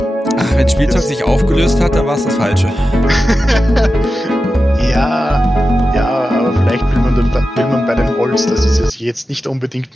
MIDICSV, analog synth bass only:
0, 0, Header, 1, 2, 480
1, 0, Start_track
1, 0, Tempo, 504202
1, 1445, Time_signature, 4, 2, 24, 8
1, 8474, End_track
2, 0, Start_track
2, 0, Title_t, "Analog synth bass"
2, 0, Program_c, 0, 38
2, 485, Note_on_c, 0, 37, 76
2, 689, Note_off_c, 0, 37, 0
2, 726, Note_on_c, 0, 30, 98
2, 841, Note_off_c, 0, 30, 0
2, 868, Note_on_c, 0, 30, 97
2, 947, Note_off_c, 0, 30, 0
2, 1205, Note_on_c, 0, 30, 102
2, 1784, Note_off_c, 0, 30, 0
2, 1827, Note_on_c, 0, 30, 98
2, 1907, Note_off_c, 0, 30, 0
2, 2406, Note_on_c, 0, 42, 91
2, 2521, Note_off_c, 0, 42, 0
2, 2645, Note_on_c, 0, 30, 94
2, 2761, Note_off_c, 0, 30, 0
2, 2787, Note_on_c, 0, 30, 95
2, 3021, Note_off_c, 0, 30, 0
2, 3027, Note_on_c, 0, 30, 93
2, 3107, Note_off_c, 0, 30, 0
2, 3126, Note_on_c, 0, 30, 92
2, 3241, Note_off_c, 0, 30, 0
2, 3266, Note_on_c, 0, 33, 89
2, 3704, Note_off_c, 0, 33, 0
2, 3747, Note_on_c, 0, 30, 95
2, 3827, Note_off_c, 0, 30, 0
2, 4326, Note_on_c, 0, 37, 83
2, 4529, Note_off_c, 0, 37, 0
2, 4566, Note_on_c, 0, 30, 98
2, 4681, Note_off_c, 0, 30, 0
2, 4708, Note_on_c, 0, 30, 101
2, 4787, Note_off_c, 0, 30, 0
2, 5045, Note_on_c, 0, 30, 102
2, 5625, Note_off_c, 0, 30, 0
2, 5668, Note_on_c, 0, 30, 98
2, 5747, Note_off_c, 0, 30, 0
2, 6245, Note_on_c, 0, 42, 89
2, 6360, Note_off_c, 0, 42, 0
2, 6486, Note_on_c, 0, 30, 91
2, 6601, Note_off_c, 0, 30, 0
2, 6629, Note_on_c, 0, 30, 96
2, 6937, Note_off_c, 0, 30, 0
2, 6967, Note_on_c, 0, 30, 86
2, 7081, Note_off_c, 0, 30, 0
2, 7587, Note_on_c, 0, 30, 104
2, 7667, Note_off_c, 0, 30, 0
2, 8166, Note_on_c, 0, 37, 79
2, 8369, Note_off_c, 0, 37, 0
2, 8405, Note_on_c, 0, 30, 98
2, 8474, Note_off_c, 0, 30, 0
2, 8474, End_track
0, 0, End_of_file